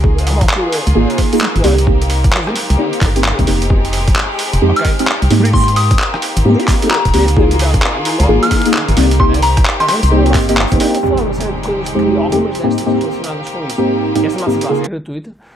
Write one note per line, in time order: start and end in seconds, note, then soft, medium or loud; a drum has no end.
0.00 0.46 C#2 medium
0.00 3.66 A#3 medium
0.00 0.16 A#3 medium
0.00 5.26 D#4 medium
0.00 0.16 D#4 medium
0.00 1.62 F4 medium
0.00 0.16 F4 medium
0.00 1.62 G#4 medium
0.00 0.16 G#4 medium
0.00 kick loud
0.18 closed hi-hat medium
0.27 open hi-hat loud
0.41 kick loud
0.41 closed hi-hat medium
0.49 clap loud
0.72 open hi-hat loud
0.87 0.93 C#2 loud
0.87 closed hi-hat medium
0.95 1.06 G#1 medium
0.95 1.29 A#3 medium
0.95 1.29 D#4 medium
0.95 1.29 F4 medium
0.95 1.29 G#4 loud
1.10 closed hi-hat soft
1.18 kick medium
1.18 open hi-hat loud
1.33 1.40 A#3 medium
1.33 1.40 D#4 medium
1.33 1.40 F4 medium
1.33 1.40 G#4 loud
1.33 closed hi-hat medium
1.41 clap loud
1.56 1.62 G#1 loud
1.56 closed hi-hat medium
1.64 2.29 C2 medium
1.64 1.76 A#3 medium
1.64 7.32 C4 medium
1.64 1.76 C4 medium
1.64 1.76 D#4 medium
1.64 7.33 G4 medium
1.64 1.76 G4 loud
1.64 open hi-hat loud
1.78 closed hi-hat medium
1.87 1.99 A#3 medium
1.87 1.99 C4 medium
1.87 1.99 D#4 medium
1.87 1.99 G4 medium
1.87 kick loud
2.02 closed hi-hat medium
2.10 open hi-hat loud
2.24 kick loud
2.24 closed hi-hat medium
2.33 clap loud
2.47 cross-stick medium
2.56 open hi-hat loud
2.70 2.76 C2 loud
2.70 closed hi-hat medium
2.78 3.12 A#3 medium
2.78 3.12 C4 medium
2.78 3.12 D#4 medium
2.78 3.12 G4 medium
2.93 closed hi-hat soft
3.01 3.33 G1 loud
3.01 kick loud
3.01 clap medium
3.01 open hi-hat loud
3.16 3.23 A#3 loud
3.16 3.23 C4 medium
3.16 3.23 D#4 medium
3.16 3.23 G4 loud
3.16 closed hi-hat medium
3.24 clap loud
3.39 3.45 C2 loud
3.39 3.45 A#3 medium
3.39 3.45 C4 medium
3.39 3.45 D#4 medium
3.39 3.45 G4 loud
3.39 kick medium
3.39 closed hi-hat soft
3.47 4.12 F1 medium
3.47 3.65 A#3 loud
3.47 3.65 C4 medium
3.47 3.65 D#4 medium
3.47 3.65 G4 loud
3.47 open hi-hat loud
3.62 closed hi-hat medium
3.70 3.82 G#3 medium
3.70 5.29 G#3 medium
3.70 3.82 C4 medium
3.70 3.82 D#4 medium
3.70 3.82 G4 medium
3.70 kick loud
3.85 closed hi-hat medium
3.93 open hi-hat loud
4.08 kick loud
4.08 closed hi-hat medium
4.16 clap loud
4.39 open hi-hat loud
4.53 4.60 F1 loud
4.53 closed hi-hat medium
4.62 4.73 F2 medium
4.62 4.96 G#3 medium
4.62 4.96 C4 medium
4.62 4.96 D#4 medium
4.62 4.96 G4 loud
4.76 4.95 F6 medium
4.76 closed hi-hat soft
4.85 kick medium
4.85 open hi-hat loud
4.99 5.06 G#3 medium
4.99 5.06 C4 medium
4.99 5.06 D#4 medium
4.99 5.06 G4 medium
4.99 closed hi-hat medium
5.08 clap loud
5.22 5.28 C2 medium
5.22 closed hi-hat medium
5.30 5.96 G#2 medium
5.30 10.99 A#3 medium
5.30 5.43 A#3 medium
5.30 5.43 C4 medium
5.30 5.43 D#4 medium
5.30 10.99 D#4 medium
5.30 5.43 G4 loud
5.30 open hi-hat loud
5.45 closed hi-hat medium
5.53 5.66 A#3 medium
5.53 5.66 C4 medium
5.53 5.66 D#4 medium
5.53 5.66 G4 medium
5.53 5.74 C6 medium
5.53 kick loud
5.68 closed hi-hat medium
5.76 5.97 D#6 medium
5.76 open hi-hat loud
5.91 kick loud
5.91 closed hi-hat medium
5.99 clap loud
6.14 cross-stick medium
6.22 open hi-hat loud
6.37 6.43 G#1 medium
6.37 closed hi-hat medium
6.45 6.56 G#2 medium
6.45 6.79 A#3 medium
6.45 6.79 C4 medium
6.45 6.79 D#4 medium
6.45 6.79 G4 loud
6.60 closed hi-hat soft
6.68 kick loud
6.68 clap medium
6.68 open hi-hat loud
6.82 6.89 A#3 medium
6.82 6.89 C4 medium
6.82 6.89 D#4 medium
6.82 6.89 G4 loud
6.82 closed hi-hat medium
6.91 7.28 A#5 medium
6.91 clap loud
7.05 7.11 D#1 loud
7.05 kick medium
7.05 closed hi-hat medium
7.14 7.79 C#2 loud
7.14 7.26 A#3 medium
7.14 7.26 C4 medium
7.14 7.26 D#4 medium
7.14 7.26 G4 loud
7.14 open hi-hat loud
7.28 closed hi-hat medium
7.37 7.49 A#3 medium
7.37 7.49 D#4 medium
7.37 7.49 F4 medium
7.37 8.95 F4 medium
7.37 7.49 G#4 medium
7.37 8.95 G#4 medium
7.37 kick loud
7.51 closed hi-hat medium
7.59 open hi-hat loud
7.74 kick loud
7.74 closed hi-hat medium
7.82 clap loud
8.05 open hi-hat loud
8.20 8.26 C#2 medium
8.20 closed hi-hat medium
8.28 8.39 G#1 medium
8.28 8.62 A#3 medium
8.28 8.62 D#4 medium
8.28 8.62 F4 medium
8.28 8.62 G#4 loud
8.43 8.61 F6 medium
8.43 closed hi-hat soft
8.51 kick medium
8.51 open hi-hat loud
8.66 8.73 A#3 medium
8.66 8.73 D#4 medium
8.66 8.73 F4 medium
8.66 8.73 G#4 medium
8.66 closed hi-hat medium
8.74 clap loud
8.88 8.95 G#1 loud
8.88 closed hi-hat medium
8.97 9.62 C2 medium
8.97 9.09 A#3 medium
8.97 9.09 C4 medium
8.97 11.01 C4 medium
8.97 9.09 D#4 medium
8.97 11.01 G4 medium
8.97 9.09 G4 loud
8.97 open hi-hat loud
9.11 closed hi-hat medium
9.20 9.32 A#3 medium
9.20 9.32 C4 medium
9.20 9.32 D#4 medium
9.20 9.32 G4 medium
9.20 9.40 C6 medium
9.20 kick loud
9.34 closed hi-hat medium
9.42 9.63 A#5 medium
9.42 open hi-hat loud
9.57 kick loud
9.57 cross-stick soft
9.57 closed hi-hat medium
9.66 clap loud
9.80 9.86 C6 medium
9.80 cross-stick medium
9.80 closed hi-hat soft
9.88 9.98 C6 medium
9.88 cross-stick medium
9.88 open hi-hat loud
10.03 10.36 C2 medium
10.03 closed hi-hat medium
10.11 10.45 A#3 medium
10.11 10.45 C4 medium
10.11 10.45 D#4 medium
10.11 10.45 G4 loud
10.26 closed hi-hat soft
10.34 10.66 G1 medium
10.34 kick loud
10.34 clap medium
10.34 open hi-hat loud
10.49 10.56 A#3 medium
10.49 10.56 C4 medium
10.49 10.56 D#4 medium
10.49 10.56 G4 loud
10.49 closed hi-hat medium
10.57 clap loud
10.72 10.78 G1 medium
10.72 10.78 A#3 medium
10.72 10.78 C4 medium
10.72 10.78 D#4 medium
10.72 10.78 G4 medium
10.72 kick medium
10.72 closed hi-hat medium
10.80 10.97 A#3 loud
10.80 10.97 C4 medium
10.80 10.97 D#4 medium
10.80 10.97 G4 loud
10.80 open hi-hat loud
10.95 closed hi-hat medium
11.03 11.15 F2 medium
11.03 11.15 G#3 medium
11.03 12.62 G#3 medium
11.03 11.15 C4 medium
11.03 14.66 C4 medium
11.03 11.15 D#4 medium
11.03 12.62 D#4 medium
11.03 11.15 G4 medium
11.03 12.62 G4 medium
11.03 impact medium
11.17 closed hi-hat soft
11.40 closed hi-hat medium
11.63 closed hi-hat soft
11.86 closed hi-hat medium
11.95 12.29 F2 medium
11.95 12.29 G#3 medium
11.95 12.29 C4 medium
11.95 12.29 D#4 medium
11.95 12.29 G4 loud
12.32 12.39 F2 medium
12.32 12.39 G#3 medium
12.32 12.39 C4 medium
12.32 12.39 D#4 medium
12.32 12.39 G4 loud
12.32 closed hi-hat medium
12.55 closed hi-hat soft
12.63 12.75 G#2 medium
12.63 12.75 A#3 medium
12.63 14.87 A#3 medium
12.63 12.76 C4 medium
12.63 12.76 D#4 medium
12.63 14.87 D#4 medium
12.63 12.76 G4 medium
12.63 14.67 G4 medium
12.78 closed hi-hat medium
12.86 12.98 G#2 medium
12.86 12.98 A#3 medium
12.86 12.98 C4 medium
12.86 12.98 D#4 medium
12.86 12.98 G4 medium
13.01 closed hi-hat soft
13.24 closed hi-hat medium
13.47 closed hi-hat soft
13.70 closed hi-hat medium
13.78 14.12 G#2 medium
13.78 14.12 A#3 medium
13.78 14.12 C4 medium
13.78 14.12 D#4 medium
13.78 14.12 G4 loud
14.15 14.22 G#2 medium
14.15 14.22 A#3 medium
14.15 14.22 C4 medium
14.15 14.22 D#4 medium
14.15 14.22 G4 loud
14.15 closed hi-hat medium
14.38 closed hi-hat soft
14.46 14.59 G#2 medium
14.46 14.59 A#3 medium
14.46 14.59 C4 medium
14.46 14.59 D#4 medium
14.46 14.59 G4 medium
14.61 closed hi-hat medium
14.69 14.82 C#3 medium
14.69 14.81 A#3 medium
14.69 14.82 D#4 medium
14.69 14.81 F4 medium
14.69 14.87 F4 medium
14.69 14.82 G#4 medium
14.69 14.87 G#4 medium
14.84 closed hi-hat soft